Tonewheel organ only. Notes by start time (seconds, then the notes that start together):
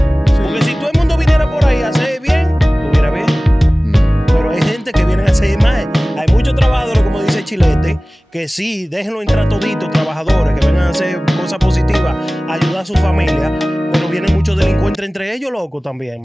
Already playing: E3 G#3 C#4 D#4
0.94 D#3 F#3 B3 D#4
1.27 D#3 F#3 B3 D#4
2.27 D#3 F#3 A#3 D#4
2.60 D#3 F#3 A#3 D#4
3.93 D#3 G#3 B3 D#4
4.94 D#3 G#3 B3 D#4
5.27 E3 G#3 C#4 D#4
6.27 D#3 F#3 B3 D#4
6.61 D#3 F#3 B3 D#4
7.60 D#3 F#3 A#3 D#4
9.27 D#3 G#3 B3 D#4
10.27 D#3 G#3 B3 D#4
10.61 E3 G#3 C#4 D#4
11.61 D#3 F#3 B3 D#4
11.94 D#3 F#3 B3 D#4
12.93 D#3 F#3 A#3 D#4
13.27 D#3 F#3 A#3 D#4
14.60 D#3 G#3 B3 D#4